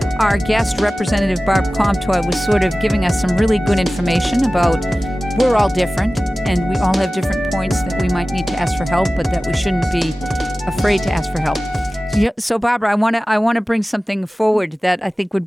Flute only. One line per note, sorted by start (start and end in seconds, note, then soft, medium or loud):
0.02 0.17 F#5 loud
0.20 0.36 E5 medium
0.40 0.76 F#5 medium
0.79 1.06 F#5 medium
1.07 1.34 D5 medium
1.36 1.52 E5 medium
1.54 1.70 F#5 medium
1.75 1.90 E5 medium
1.94 2.09 F#5 medium
2.13 2.29 G5 medium
2.33 2.69 F#5 loud
2.71 3.07 E5 medium
3.09 3.24 F#5 medium
3.28 3.44 E5 medium
3.47 3.79 F#5 medium
4.05 4.41 F#5 medium
4.45 4.60 A5 medium
4.63 4.79 F#5 loud
4.82 4.98 E5 medium
5.02 5.17 F#5 medium
5.21 5.36 G5 medium
5.40 5.76 F#5 medium
5.78 6.14 E5 medium
6.17 6.33 F#5 medium
6.36 6.52 E5 medium
6.55 6.91 F#5 medium
6.94 7.21 F#5 medium
7.23 7.50 D5 medium
7.52 7.67 E5 medium
7.70 7.86 F#5 loud
7.90 8.06 E5 medium
8.09 8.25 F#5 medium
8.28 8.44 G5 medium
8.48 8.84 F#5 loud
8.86 9.22 E5 medium
9.24 9.40 F#5 medium
9.43 9.59 E5 medium
9.63 9.98 F#5 medium
10.20 10.57 F#5 medium
10.60 10.75 A5 medium
10.78 10.94 F#5 loud
10.98 11.13 E5 medium
11.17 11.33 F#5 medium
11.36 11.52 G5 medium
11.56 11.92 F#5 medium
11.94 12.26 E5 medium